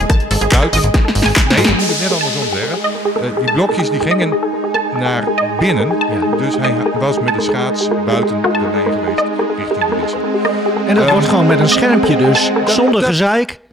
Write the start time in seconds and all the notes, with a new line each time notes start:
Already playing: G#3 G#4 D#5 G#5
0.10 A5, kick, cross-stick, closed hi-hat
0.20 closed hi-hat
0.31 G#1 A4, open hi-hat
0.41 G#1 G#4, cross-stick, closed hi-hat
0.52 kick, clap, closed hi-hat
0.62 G#4, cross-stick
0.73 G#1 D#5, open hi-hat
0.84 G#1, closed hi-hat
0.94 G#4, kick, snare, closed hi-hat
1.05 A4, snare
1.15 G#1, open hi-hat
1.22 G#1 G#5, snare, open hi-hat
1.36 kick, snare, clap, closed hi-hat
1.47 G#5, snare
1.57 G#2 A4, open hi-hat
1.65 G#1 G#4, snare, closed hi-hat
1.79 G#3 D#4 G#4, downlifter
1.89 A4, cross-stick
2.10 G#4 D#5, cross-stick
2.21 A5
2.42 A4, cross-stick
2.49 G#4 G#5
2.63 cross-stick
2.74 G#4
2.84 D#5
2.95 cross-stick
3.05 G#4
3.16 A4, cross-stick
3.37 G#4
3.48 A5, cross-stick
3.69 A4, cross-stick
3.79 G#4
4.00 G#4, cross-stick
4.11 D#5
4.22 cross-stick
4.32 G#4
4.43 A4
4.53 cross-stick
4.64 G#4
4.74 A5, cross-stick
4.96 A4
5.06 G#4, cross-stick
5.27 G#4, cross-stick
5.38 D#5
5.59 G#4, cross-stick
5.69 A4
5.80 cross-stick
5.91 G#4
6.01 A5
6.12 cross-stick
6.22 A4
6.33 G#4, cross-stick
6.54 G#4
6.64 D#5, cross-stick
6.86 G#4, cross-stick
6.96 A4
7.17 G#4, cross-stick
7.28 A5
7.38 cross-stick
7.49 A4
7.60 G#4
7.70 cross-stick
7.81 G#4
7.91 F#4, cross-stick
8.12 G#4
8.23 G#4, cross-stick
8.44 F#4, cross-stick
8.55 C4 A5
8.65 cross-stick
8.76 A4
8.86 C5, cross-stick
9.06 G#4 F#5
9.18 D#5, cross-stick
9.39 G#4, cross-stick
9.50 A4
9.71 G#4, cross-stick
9.81 A5
9.92 cross-stick
10.03 A4
10.13 C5
10.24 cross-stick
10.34 G#4
10.45 D#5, cross-stick
10.66 G#4
10.77 A4, cross-stick
10.98 G#4, cross-stick
11.08 A5
11.29 A4, cross-stick
11.40 C5
11.50 cross-stick
11.61 G#4
11.72 D#5
11.82 cross-stick
11.93 G#4
12.03 A4, cross-stick
12.24 G#4
12.35 A5, cross-stick
12.56 A4, cross-stick
12.67 C5
12.88 G#4, cross-stick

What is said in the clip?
buiten... Nee, ik moet het net andersom zeggen. Eh, die blokjes die gingen naar binnen. Ja. Dus hij was met de schaats buiten de lijn geweest richting de wissel. En dat Ehm, wordt gewoon met een schermpje dus. dat- zonder dat- gezeik.